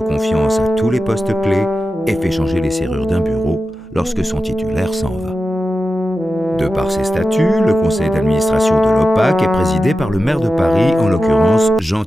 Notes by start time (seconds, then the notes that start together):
Already playing: A3
0.92 G3
1.94 E3
2.86 B3
2.94 A3
3.97 A3
4.03 B3
4.14 A3
5.08 F#3
6.17 E3
6.69 G3
7.20 A3
7.97 G3
8.22 A3
9.23 F#3
10.21 E3
11.19 A3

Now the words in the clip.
confiance à tous les postes clés et fait changer les serrures d'un bureau lorsque son titulaire s'en va. De par ses statuts, le conseil d'administration de l'OPAC est présidé par le maire de Paris, en l'occurrence Jean